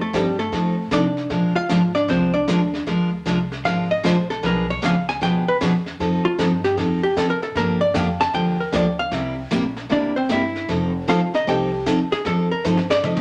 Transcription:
Already playing: F2
0.01 A3 A4
0.13 G2 F3 G3 C4 D#4 G4 A4, kick, snare, hi-hat pedal
0.39 A3 A4, snare
0.52 A2 F3 C4 D#4 A4, brush sweep, kick, snare
0.91 C3 F3 C4 D4 D#4 A4 D5, kick, snare, hi-hat pedal
1.17 snare
1.30 A#2 F3 G#3 D4 F4 A#4, brush sweep, kick, snare
1.56 F4 F5, muted upright bass stroke
1.69 G#2 F3 G#3 D4 F4 A#4, kick, snare, hi-hat pedal
1.95 D4 D5, snare
2.08 C2 F3 G#3 C4 D4 F4 A#4 C5, brush sweep, kick, snare
2.34 D4 D5
2.47 D#2 F3 G#3 D4 F4 A#4, kick, snare, hi-hat pedal
2.74 snare
2.87 D2 F3 G#3 D4 F4 A#4, brush sweep, kick, snare
3.26 C2 F3 G#3 D4 F4 A#4, kick, snare, hi-hat pedal
3.52 snare
3.65 G#1 F3 G#3 D4 F4 A#4 F5, brush sweep, kick, snare
3.91 D#5
4.03 A#1 F3 G#3 D4 F4 A#4 C5, kick, snare, hi-hat pedal
4.30 A4, snare
4.43 B1 B2 F3 B3 D4 G#4 A#4 B4, brush sweep, kick, snare
4.70 C#5
4.82 C#2 B2 F3 B3 D4 G#4 B4 F5, kick, snare, hi-hat pedal
5.09 G#5, snare
5.21 D2 B2 F3 B3 D4 G#4 B4 G5, brush sweep, kick, snare
5.48 B4
5.61 E2 B2 F3 B3 D4 G#4 B4, kick, snare, hi-hat pedal
5.86 snare
6.00 F2 F3 C4 D#4 A4, brush sweep, kick, snare
6.24 F4, muted upright bass stroke
6.38 G2 F3 C4 D#4 A4, kick, snare, hi-hat pedal
6.64 G4, snare
6.77 F2 F3 C4 D#4 A4, brush sweep, kick, snare
7.03 G4
7.17 A2 F3 C4 D#4 A4, kick, snare, hi-hat pedal
7.30 A#4
7.42 A4, snare
7.55 G2 D3 F3 A#3 D4 G4 A#4, brush sweep, kick, snare
7.81 D5
7.94 F2 D3 F3 A#3 D4 G4 F5, kick, snare, hi-hat pedal
8.20 A5, snare
8.34 D#2 D3 F3 A#3 D4 G4 G5, brush sweep, kick, snare
8.60 A#4
8.72 D2 D3 F3 A#3 D4 G4 D5, kick, snare, hi-hat pedal
8.99 F5
9.11 C2 C3 G3 A#3 E4 G4 E5, brush sweep, kick, snare
9.51 A#1 C3 G3 A#3 E4 G4, kick, snare, hi-hat pedal
9.77 snare
9.89 A1 C3 G3 A#3 D4 E4 G4 D5, brush sweep, kick, snare
10.16 C4 C5
10.29 G1 C3 G3 A#3 E4 G4 E5, kick, snare, hi-hat pedal
10.55 snare
10.68 F1 F3 C4 D#4 A4, brush sweep, kick, snare
11.08 A1 F3 C4 D#4 F4 A4 F5, kick, snare, hi-hat pedal
11.34 D#4 D#5, snare
11.47 C2 F3 C4 D#4 G4 A4 G5, brush sweep, kick, snare
11.86 D#2 F3 C4 D#4 A4, kick, snare, hi-hat pedal
12.11 G#4, muted upright bass stroke, snare
12.25 F2 F3 C4 D#4 A4, brush sweep, kick, snare
12.51 A#4, muted upright bass stroke
12.64 G2 F3 C4 D#4 A4 C5, snare, hi-hat pedal
12.77 snare
12.90 D5, snare
13.03 A2 F3 C4 D#4 A4 D#5, mid tom
13.17 mid tom

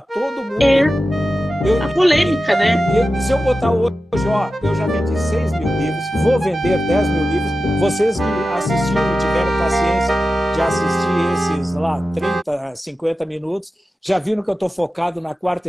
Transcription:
0.10 A#4
0.48 C5
0.57 C2 C3 D#3 A#3 C4 G4 A#4
0.83 G1 G2 D#3 A#3 C4 D5
0.87 G4
1.11 D#5
1.49 F5
1.60 C2 C3 D#3 A#3 C4 G4 D#5
2.01 D5
2.12 G1 G2 D#3 A#3 C4 G4 D#5
2.51 F5
2.62 F2 F3 G#3 C4 G4
2.86 C2 C3 F3 G#3 C4 G4
3.01 G5
3.13 G5
3.62 F2 F3 G#3 C4 G4
4.12 C2 C3 F3 G#3 C4 G4 A#4
4.52 C5
4.62 G#1 G#2 D#3 G#3 C4 G4 A#4
4.85 D#1 D#2 D#3 G#3 C4 G4 D5
5.15 D#5
5.53 F5
5.62 G#1 G#2 D#3 G#3 C4 G4 G5
6.13 D#1 D#2 D#3 G#3 C4 G4
6.41 G#5
6.53 G5
6.63 G1 G2 D3 G3 B3 G4
6.87 D2 D3 G3 B3
6.91 G4
7.64 G1 G2 D3 G3 B3 G4
8.15 D2 D3 G3 B3 D4 G4
8.19 B4
8.56 D#5
8.64 C2 C3 D#3 A#3 C4
8.68 G4 A#4 F5
8.94 G4 A#4 D#5
9.46 G5
9.71 A#4 F5
10.08 G4 A#4 D#5
10.58 G4 G#4 C5
10.67 F2 F3 G#3 C4
10.71 G5
12.21 G4 G#4 C5

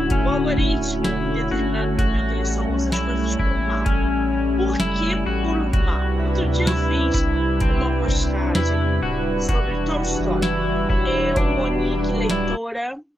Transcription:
Already playing: D1 D3 A3 C#4 E4 F#4
0.10 C#4, kick, closed hi-hat
0.58 D1, kick
1.04 E1 E4, snare, closed hi-hat
1.51 G1 F#4
1.98 A1 G3 F#4, kick, closed hi-hat
2.69 B1
2.92 E4, snare, closed hi-hat
3.39 A1 E4, kick
3.86 A1 C#4, kick, closed hi-hat
4.80 F#1 E4, snare, closed hi-hat
5.26 A1 F#4
5.73 C2 C3 D4 E4 F#4 B4, kick, closed hi-hat
6.19 E5
6.44 D2
6.67 E4, snare, closed hi-hat
7.14 C2 E4, kick
7.60 C4, kick, closed hi-hat
8.08 C2, kick
8.55 E2 E4, snare, closed hi-hat
9.02 D1 F#4
9.48 E1 E3 G3 F#4, kick, closed hi-hat
10.19 F#1
10.42 E4, snare, closed hi-hat
10.89 E1 E4 C#5, kick
11.18 E5
11.36 E1 D4, kick, closed hi-hat
12.30 D1 E4 D5, snare, closed hi-hat

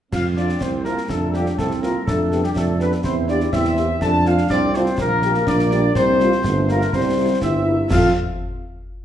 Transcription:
0.11 F2 C4 F4 F5, concert bass drum, snare, crash
0.36 A3 C4 D4 F4 D5, snare
0.49 snare
0.61 C2 C4 C5, concert bass drum, snare
0.84 A3 A#3 C4 F4 A#4, snare
0.97 snare
1.09 F2 A3 D4 A4, concert bass drum, snare
1.33 G3 A3 C4 F4 G4, snare
1.46 snare
1.57 C2 A3 C4 A4, concert bass drum, snare
1.71 snare
1.80 A3 A#3 C4 F4 A#4, snare
2.05 F2 A3 D4 A4, concert bass drum, snare
2.31 B3 D4 G4, snare
2.43 G3 G4, snare
2.55 F2 A3 A4, concert bass drum, snare
2.79 B3 D4 G4 B4, snare
2.92 snare
3.04 E2 C4 E4 C5, concert bass drum, snare
3.27 A#3 C4 D4 G4 D5, snare
3.40 snare
3.52 E2 C4 E4 E5, concert bass drum, snare
3.65 snare
3.77 A#3 C4 G4, snare
4.00 F2 D4 A4 A5, concert bass drum, snare, crash
4.25 A3 C4 F4 F5, snare
4.38 snare
4.49 C2 C4 D4 D5, concert bass drum, snare
4.74 A3 C4 F4 C5, snare
4.86 snare
4.97 A#1 A#3 A#4, concert bass drum, snare
5.22 G3 A#3 G4, snare
5.34 snare
5.47 A#1 D4 D5, concert bass drum, snare
5.59 snare
5.71 G3 A#3 G4, snare
5.95 C2 C4 C5, concert bass drum, snare
6.20 G3 A#3 F4, snare
6.32 snare
6.44 G1 A3, concert bass drum, snare
6.69 G3 A#3 F4 A#4, snare
6.81 snare
6.93 C2 G3 C4 C5, concert bass drum, snare
7.17 G3 A#3 E4
7.42 G1 C4 E4 E5, concert bass drum, snare
7.66 G3 A#3 E4
7.90 F2 C3 F3 A3 C4 F4 A4 F5, concert bass drum, snare, crash

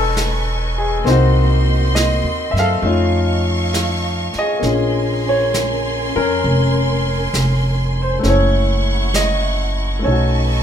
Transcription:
Already playing: E1 B3 C#4 D#4 A4 B4 D#5 G#5 C#6
0.17 snare, hi-hat pedal
0.78 G#4
1.04 C2 A#3 C4 D#4 F#4 C5 C6, brush sweep, snare
1.10 F#4
1.95 D#5, snare, hi-hat pedal
2.23 D#2
2.51 F#2 E5
2.56 A4 F5, snare
2.82 F2 A3 C#4 D#4 F5 C#6, brush sweep
2.87 F4
3.74 snare, hi-hat pedal
4.33 muted upright bass stroke, snare
4.39 G#4 D#5
4.59 A#1 A#3 C#4 G#5, brush sweep, snare
4.64 C#4 F4 A#4 C6
4.70 G#4
5.29 C#5
5.54 snare, hi-hat pedal
6.16 F2 C#4 A#4
6.44 F1, brush sweep
7.33 F1, snare, hi-hat pedal
8.02 C5
8.19 A3 C#4
8.23 F#1 E4 F#5 C#6, brush sweep, snare
8.28 A4 C#5
9.14 D#5, snare, hi-hat pedal
9.99 A3 C#4 B4 D#5 A5
10.03 B1 D#4 A4 C#5 C#6, brush sweep
10.11 F#4

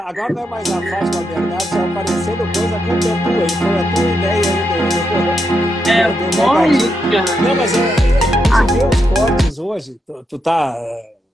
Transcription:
0.42 F2 F3 C4 G#4
0.65 F3 G#3 C4 F4, open hi-hat
1.00 F3 G#3 C4 F4
1.13 open hi-hat
1.36 F3 G#3 C4 F4
1.60 open hi-hat
1.71 F3 G#3 C4 F4
2.07 F3 G#3 C4 F4, open hi-hat
2.54 F3 G#3 C4 F4, open hi-hat
2.89 F3 G#3 C4 F4
3.02 open hi-hat
3.25 F3 G#3 C4 F4
3.49 open hi-hat
3.60 F3 G#3 C4 F4
3.95 F3 G#3 C4 F4, open hi-hat
4.20 riser
4.43 F3 G#3 C4 F4, open hi-hat
4.78 F3 G#3 C4 F4
4.91 open hi-hat
5.14 F3 G#3 C4 F4
5.38 open hi-hat
5.49 F3 G#3 C4 F4
5.84 F3 G#3 C4 F4, open hi-hat
6.32 F3 G#3 C4 F4, open hi-hat
6.67 F3 G#3 C4 F4
6.80 open hi-hat
7.03 F3 G#3 C4 F4
7.27 open hi-hat
7.38 F3 G#3 C4 F4
7.74 F3 G#3 C4 F4, open hi-hat
7.98 F1 G#3 C4 F4 G#4 G#5, kick, snare, closed hi-hat
8.10 closed hi-hat
8.21 F1 F3 G#3 C4 F4 A#4 A#5, open hi-hat
8.33 F1 C4 F4 G#4 G#5, closed hi-hat
8.45 F1 C4 F4 A#4 A#5, kick, snare, closed hi-hat
8.56 F3 G#3 C4 F4, closed hi-hat
8.68 F1 C4 F4 G#4 G#5, open hi-hat
8.80 closed hi-hat
8.92 F1 F3 G#3 C4 F4 A#4 A#5, kick, snare, closed hi-hat
9.04 closed hi-hat
9.16 F1 C4 F4 G#4 G#5, open hi-hat
9.27 F1 F3 G#3 C4 F4 G#4 G#5, closed hi-hat
9.39 F1 C4 F4 A#4 A#5, kick, snare, closed hi-hat

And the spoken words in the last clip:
agora não é mais a Fátima Bernardo, se eu aparecer no coisa, a culpa é tua, hein? Foi a tua ideia aí do, do, é do, do negativo. Não, mas é, é, a gente vê os cortes hoje, tu, tu tá é,